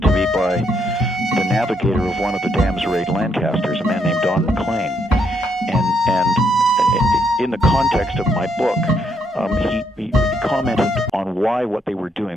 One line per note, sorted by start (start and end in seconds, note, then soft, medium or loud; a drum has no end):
0.04 0.39 D#5 loud
0.04 taiko loud
0.04 taiko low-mid loud
0.04 taiko high medium
0.04 high woodblock medium
0.38 0.62 F5 medium
0.56 taiko low-mid medium
0.56 taiko high medium
0.63 0.70 F#5 medium
0.68 1.02 F5 loud
0.68 taiko low-mid medium
0.68 taiko high medium
0.68 high woodblock soft
0.88 taiko low-mid medium
1.00 1.64 F#5 loud
1.00 taiko low-mid loud
1.00 taiko high medium
1.19 taiko high medium
1.31 taiko high medium
1.31 high woodblock medium
1.51 taiko low-mid loud
1.62 1.71 F5 medium
1.62 high woodblock soft
1.70 1.79 F#5 medium
1.78 1.81 F5 loud
1.82 1.84 F#4 soft
1.82 1.86 A#4 soft
1.82 taiko low-mid loud
1.82 taiko high medium
1.86 1.88 B4 medium
1.86 1.91 D#5 medium
1.92 1.94 F5 medium
1.92 2.60 F#5 loud
1.92 taiko medium
1.92 taiko high medium
1.92 high woodblock soft
2.46 taiko high medium
2.58 2.68 F5 medium
2.58 taiko loud
2.58 taiko mid loud
2.58 taiko high medium
2.58 high woodblock medium
2.66 2.75 F#5 medium
2.74 3.22 F5 loud
3.09 taiko mid medium
3.09 taiko high medium
3.21 taiko mid medium
3.21 taiko high medium
3.21 high woodblock soft
3.41 taiko mid medium
3.48 3.54 F5 medium
3.53 3.84 D#5 medium
3.53 taiko mid loud
3.53 taiko high medium
3.72 taiko high medium
3.84 3.94 D#5 medium
3.84 taiko high medium
3.84 high woodblock medium
3.92 4.02 F5 medium
4.00 4.36 D#5 medium
4.05 taiko mid loud
4.16 high woodblock soft
4.36 4.38 F4 soft
4.36 4.41 F#4 soft
4.36 taiko mid loud
4.36 taiko high medium
4.42 4.44 A#4 soft
4.42 4.46 B4 medium
4.42 4.49 D#5 medium
4.48 5.09 F5 loud
4.48 taiko medium
4.48 taiko high medium
4.48 high woodblock soft
4.98 taiko high medium
5.10 5.21 F#5 loud
5.10 taiko rim medium
5.10 taiko loud
5.10 taiko high medium
5.10 high woodblock medium
5.19 5.26 A#5 medium
5.25 5.74 F#5 loud
5.43 taiko rim medium
5.62 taiko high medium
5.73 6.39 A#5 loud
5.73 taiko low-mid loud
5.73 taiko high medium
5.73 high woodblock soft
6.06 taiko low-mid medium
6.06 taiko high medium
6.25 taiko low-mid medium
6.25 taiko high medium
6.37 7.01 B5 loud
6.37 taiko low-mid loud
6.37 taiko high medium
6.37 high woodblock medium
6.69 high woodblock soft
6.88 taiko low-mid medium
6.88 taiko high medium
6.99 7.40 A#5 loud
6.99 taiko medium
6.99 taiko low-mid loud
6.99 taiko high medium
6.99 high woodblock soft
7.51 taiko high medium
7.61 7.95 A#5 loud
7.61 taiko loud
7.61 taiko low-mid loud
7.61 taiko mid loud
7.61 taiko high medium
7.61 high woodblock medium
7.93 8.03 F#5 medium
7.93 taiko medium
8.02 8.10 F5 medium
8.09 8.26 F#5 medium
8.14 taiko low-mid medium
8.14 taiko mid medium
8.25 8.33 F5 medium
8.25 taiko low-mid loud
8.25 taiko mid loud
8.25 taiko high medium
8.25 high woodblock soft
8.32 8.41 D#5 medium
8.39 8.89 F5 medium
8.57 taiko high soft
8.76 taiko low-mid medium
8.76 taiko mid medium
8.76 taiko high medium
8.88 8.98 D#5 medium
8.88 taiko low-mid loud
8.88 taiko mid loud
8.88 taiko high medium
8.88 high woodblock medium
8.96 9.06 F5 medium
9.04 9.13 D#5 medium
9.12 9.19 F5 medium
9.17 9.27 D#5 medium
9.17 high woodblock soft
9.25 9.34 F5 medium
9.33 9.43 D#5 medium
9.39 9.47 F5 medium
9.39 taiko high medium
9.46 9.82 D#5 medium
9.51 taiko medium
9.51 taiko high medium
9.51 high woodblock medium
10.13 10.34 D#5 loud
10.13 taiko loud
10.13 taiko low-mid loud
10.13 taiko high medium
10.13 high woodblock medium
10.33 10.47 F5 loud
10.45 10.64 D#5 medium
10.64 10.76 F#5 medium
10.64 taiko low-mid medium
10.64 taiko high medium
10.76 10.97 F5 loud
10.76 taiko low-mid medium
10.76 taiko high medium
10.76 high woodblock medium
10.95 11.07 D#5 medium
10.95 taiko low-mid medium